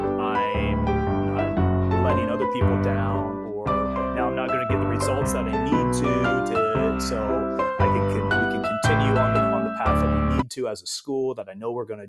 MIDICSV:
0, 0, Header, 1, 2, 480
1, 0, Start_track
1, 0, Key_signature, 1, "major"
1, 0, Tempo, 518135
1, 1463, Time_signature, 4, 2, 24, 8
1, 9659, End_track
2, 0, Start_track
2, 0, Title_t, "Grand piano"
2, 0, Program_c, 0, 0
2, 0, Control_c, 0, 64, 127
2, 0, Note_on_c, 0, 67, 48
2, 0, Note_on_c, 0, 79, 64
2, 31, Control_c, 0, 64, 0
2, 33, Note_on_c, 0, 55, 44
2, 33, Note_on_c, 0, 62, 43
2, 34, Note_on_c, 0, 59, 42
2, 288, Note_off_c, 0, 67, 0
2, 294, Note_off_c, 0, 55, 0
2, 294, Note_off_c, 0, 62, 0
2, 295, Note_off_c, 0, 59, 0
2, 312, Note_off_c, 0, 79, 0
2, 326, Note_on_c, 0, 83, 90
2, 338, Note_on_c, 0, 71, 61
2, 501, Note_on_c, 0, 38, 62
2, 504, Note_on_c, 0, 26, 66
2, 770, Note_off_c, 0, 71, 0
2, 796, Note_off_c, 0, 83, 0
2, 804, Note_on_c, 0, 79, 84
2, 817, Note_on_c, 0, 67, 66
2, 910, Note_off_c, 0, 38, 0
2, 912, Note_off_c, 0, 26, 0
2, 987, Note_on_c, 0, 31, 61
2, 988, Note_on_c, 0, 43, 59
2, 1250, Note_off_c, 0, 67, 0
2, 1276, Note_off_c, 0, 79, 0
2, 1284, Note_on_c, 0, 76, 81
2, 1296, Note_on_c, 0, 64, 56
2, 1369, Note_off_c, 0, 31, 0
2, 1370, Note_off_c, 0, 43, 0
2, 1451, Note_on_c, 0, 42, 64
2, 1452, Note_on_c, 0, 78, 69
2, 1455, Note_on_c, 0, 30, 63
2, 1465, Note_off_c, 0, 64, 0
2, 1471, Note_on_c, 0, 66, 57
2, 1472, Note_off_c, 0, 76, 0
2, 1665, Control_c, 0, 64, 127
2, 1731, Note_off_c, 0, 66, 0
2, 1742, Note_off_c, 0, 78, 0
2, 1770, Note_on_c, 0, 81, 78
2, 1780, Note_on_c, 0, 69, 67
2, 1865, Note_off_c, 0, 42, 0
2, 1867, Note_off_c, 0, 30, 0
2, 1939, Note_on_c, 0, 57, 43
2, 1940, Note_on_c, 0, 62, 45
2, 1941, Note_on_c, 0, 84, 86
2, 1945, Note_on_c, 0, 60, 38
2, 1947, Note_off_c, 0, 69, 0
2, 1955, Note_off_c, 0, 81, 0
2, 1955, Control_c, 0, 64, 0
2, 1955, Note_on_c, 0, 72, 68
2, 2204, Note_off_c, 0, 57, 0
2, 2205, Note_off_c, 0, 62, 0
2, 2209, Note_off_c, 0, 60, 0
2, 2214, Note_off_c, 0, 72, 0
2, 2227, Note_off_c, 0, 84, 0
2, 2239, Note_on_c, 0, 83, 73
2, 2242, Note_on_c, 0, 71, 61
2, 2417, Note_on_c, 0, 43, 79
2, 2421, Note_on_c, 0, 31, 64
2, 2594, Control_c, 0, 64, 127
2, 2828, Note_off_c, 0, 43, 0
2, 2831, Note_off_c, 0, 31, 0
2, 2906, Note_on_c, 0, 55, 39
2, 2911, Note_on_c, 0, 62, 44
2, 2912, Control_c, 0, 64, 0
2, 3159, Note_off_c, 0, 71, 0
2, 3169, Note_off_c, 0, 55, 0
2, 3173, Note_off_c, 0, 62, 0
2, 3194, Note_off_c, 0, 83, 0
2, 3386, Note_on_c, 0, 36, 59
2, 3388, Note_on_c, 0, 48, 68
2, 3402, Note_on_c, 0, 86, 97
2, 3409, Note_on_c, 0, 74, 67
2, 3590, Control_c, 0, 64, 127
2, 3662, Note_off_c, 0, 74, 0
2, 3668, Note_on_c, 0, 84, 70
2, 3677, Note_off_c, 0, 86, 0
2, 3681, Note_on_c, 0, 72, 51
2, 3794, Note_off_c, 0, 36, 0
2, 3795, Note_off_c, 0, 48, 0
2, 3866, Note_on_c, 0, 55, 45
2, 3874, Note_on_c, 0, 60, 49
2, 3877, Control_c, 0, 64, 0
2, 3877, Note_on_c, 0, 64, 45
2, 4122, Note_off_c, 0, 72, 0
2, 4130, Note_off_c, 0, 55, 0
2, 4136, Note_off_c, 0, 60, 0
2, 4138, Note_off_c, 0, 64, 0
2, 4148, Note_off_c, 0, 84, 0
2, 4156, Note_on_c, 0, 88, 82
2, 4165, Note_on_c, 0, 76, 65
2, 4348, Note_on_c, 0, 31, 69
2, 4350, Note_on_c, 0, 43, 70
2, 4604, Note_off_c, 0, 76, 0
2, 4633, Note_off_c, 0, 88, 0
2, 4638, Note_on_c, 0, 84, 78
2, 4653, Note_on_c, 0, 72, 63
2, 4755, Note_off_c, 0, 31, 0
2, 4756, Note_off_c, 0, 43, 0
2, 4825, Note_on_c, 0, 48, 68
2, 4830, Note_on_c, 0, 36, 70
2, 5088, Note_off_c, 0, 72, 0
2, 5114, Note_off_c, 0, 84, 0
2, 5124, Note_on_c, 0, 81, 80
2, 5130, Note_on_c, 0, 69, 58
2, 5209, Note_off_c, 0, 48, 0
2, 5212, Note_off_c, 0, 36, 0
2, 5299, Note_on_c, 0, 47, 71
2, 5302, Note_on_c, 0, 83, 77
2, 5303, Note_off_c, 0, 69, 0
2, 5303, Note_on_c, 0, 35, 62
2, 5313, Note_off_c, 0, 81, 0
2, 5324, Note_on_c, 0, 71, 52
2, 5491, Control_c, 0, 64, 127
2, 5580, Note_off_c, 0, 71, 0
2, 5588, Note_off_c, 0, 83, 0
2, 5598, Note_on_c, 0, 86, 84
2, 5611, Note_on_c, 0, 74, 69
2, 5710, Note_off_c, 0, 47, 0
2, 5712, Note_off_c, 0, 35, 0
2, 5777, Note_on_c, 0, 55, 53
2, 5778, Note_on_c, 0, 65, 58
2, 5783, Note_on_c, 0, 89, 96
2, 5784, Note_off_c, 0, 74, 0
2, 5784, Note_on_c, 0, 62, 48
2, 5790, Note_off_c, 0, 86, 0
2, 5793, Note_on_c, 0, 77, 80
2, 5799, Control_c, 0, 64, 0
2, 6043, Note_off_c, 0, 55, 0
2, 6044, Note_off_c, 0, 65, 0
2, 6049, Note_off_c, 0, 62, 0
2, 6054, Note_off_c, 0, 77, 0
2, 6068, Note_off_c, 0, 89, 0
2, 6069, Note_on_c, 0, 88, 97
2, 6081, Note_on_c, 0, 76, 69
2, 6250, Note_on_c, 0, 36, 71
2, 6252, Note_on_c, 0, 48, 83
2, 6432, Control_c, 0, 64, 127
2, 6665, Note_off_c, 0, 36, 0
2, 6666, Note_off_c, 0, 48, 0
2, 6748, Note_on_c, 0, 60, 44
2, 6749, Note_on_c, 0, 55, 45
2, 6754, Control_c, 0, 64, 0
2, 6755, Note_on_c, 0, 64, 57
2, 6998, Note_off_c, 0, 76, 0
2, 7011, Note_off_c, 0, 60, 0
2, 7012, Note_off_c, 0, 55, 0
2, 7017, Note_off_c, 0, 64, 0
2, 7029, Note_off_c, 0, 88, 0
2, 7031, Note_on_c, 0, 72, 67
2, 7034, Note_on_c, 0, 84, 87
2, 7213, Note_off_c, 0, 72, 0
2, 7217, Note_on_c, 0, 31, 69
2, 7223, Note_on_c, 0, 43, 76
2, 7228, Note_off_c, 0, 84, 0
2, 7228, Note_on_c, 0, 83, 93
2, 7238, Note_on_c, 0, 71, 77
2, 7379, Control_c, 0, 64, 127
2, 7629, Note_off_c, 0, 31, 0
2, 7632, Note_off_c, 0, 43, 0
2, 7678, Note_off_c, 0, 71, 0
2, 7692, Note_on_c, 0, 55, 49
2, 7696, Note_on_c, 0, 59, 50
2, 7698, Note_on_c, 0, 64, 47
2, 7698, Note_on_c, 0, 90, 115
2, 7707, Note_off_c, 0, 83, 0
2, 7707, Note_on_c, 0, 78, 78
2, 7719, Control_c, 0, 64, 0
2, 7959, Note_off_c, 0, 55, 0
2, 7963, Note_off_c, 0, 59, 0
2, 7964, Note_off_c, 0, 64, 0
2, 7970, Note_off_c, 0, 78, 0
2, 7985, Note_off_c, 0, 90, 0
2, 8000, Note_on_c, 0, 88, 86
2, 8003, Note_on_c, 0, 76, 68
2, 8179, Note_off_c, 0, 76, 0
2, 8187, Note_on_c, 0, 45, 86
2, 8189, Note_on_c, 0, 33, 80
2, 8191, Note_off_c, 0, 88, 0
2, 8195, Note_on_c, 0, 91, 104
2, 8206, Note_on_c, 0, 79, 84
2, 8367, Control_c, 0, 64, 127
2, 8460, Note_off_c, 0, 79, 0
2, 8474, Note_off_c, 0, 91, 0
2, 8484, Note_on_c, 0, 88, 94
2, 8488, Note_on_c, 0, 76, 77
2, 8594, Note_off_c, 0, 45, 0
2, 8595, Note_off_c, 0, 33, 0
2, 8652, Note_off_c, 0, 88, 0
2, 8659, Note_on_c, 0, 55, 49
2, 8660, Note_off_c, 0, 76, 0
2, 8664, Note_on_c, 0, 57, 47
2, 8666, Note_on_c, 0, 88, 104
2, 8667, Note_on_c, 0, 61, 51
2, 8673, Control_c, 0, 64, 0
2, 8674, Note_on_c, 0, 76, 79
2, 8925, Note_off_c, 0, 55, 0
2, 8928, Note_off_c, 0, 57, 0
2, 8930, Note_off_c, 0, 61, 0
2, 9116, Note_off_c, 0, 76, 0
2, 9126, Note_on_c, 0, 38, 85
2, 9132, Note_on_c, 0, 26, 66
2, 9134, Note_on_c, 0, 86, 101
2, 9145, Note_off_c, 0, 88, 0
2, 9147, Note_on_c, 0, 74, 69
2, 9342, Control_c, 0, 64, 127
2, 9542, Note_off_c, 0, 38, 0
2, 9545, Note_off_c, 0, 26, 0
2, 9592, Note_off_c, 0, 74, 0
2, 9619, Note_off_c, 0, 86, 0
2, 9619, Note_on_c, 0, 54, 54
2, 9627, Note_on_c, 0, 83, 106
2, 9630, Note_on_c, 0, 57, 51
2, 9632, Control_c, 0, 64, 0
2, 9659, Note_off_c, 0, 54, 0
2, 9659, Note_off_c, 0, 57, 0
2, 9659, Note_off_c, 0, 83, 0
2, 9659, End_track
0, 0, End_of_file